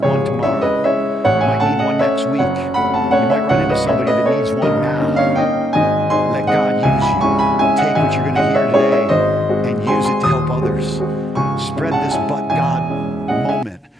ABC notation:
X:1
M:3/4
L:1/8
Q:1/4=158
K:C#m
V:1 name="Grand piano"
[Gc]2 [ce] [Bd] [ce]2 | [cf] [eg] [fa] [df] [ce]2 | [cf]2 [fb] [fa] [cf] [ce] | [cf] [Bd] [ce] [Bd] [Ac]2 |
[^Ad]3 [c^e] [d=g]2 | [dg]2 [g^b]2 [df]2 | [eg] [gb] [gc'] [gb] [eg] [df] | [eg]2 [df] [ce] [Gc] [ce] |
[^Bd]4 [g^b] [gb] | [^bd']6 | [gc']3 [fa] [eg]2 | [eg]4 [df] [eg] |]
V:2 name="Grand piano"
[C,,,C,,]2 [G,CE]2 [G,CE]2 | [A,,,A,,]2 [A,C]2 [A,C]2 | [F,,,F,,]2 [A,C]2 [A,C]2 | [C,,,C,,]2 [A,C]2 [A,C]2 |
[=G,,,=G,,]2 [^A,CD]2 [A,CD]2 | [G,,,G,,]2 [G,^B,D]2 [G,B,D]2 | [C,,,C,,]2 [G,CE]2 [G,CE]2 | [G,,,G,,]2 [G,CE]2 [G,CE]2 |
[G,,,G,,]2 [G,^B,F]2 [G,B,F]2 | [D,,,D,,]2 [G,^B,F]2 [G,B,F]2 | [C,,,C,,]2 [G,CE]2 [G,CE]2 | [E,,,E,,]2 [G,CE]2 [G,CE]2 |]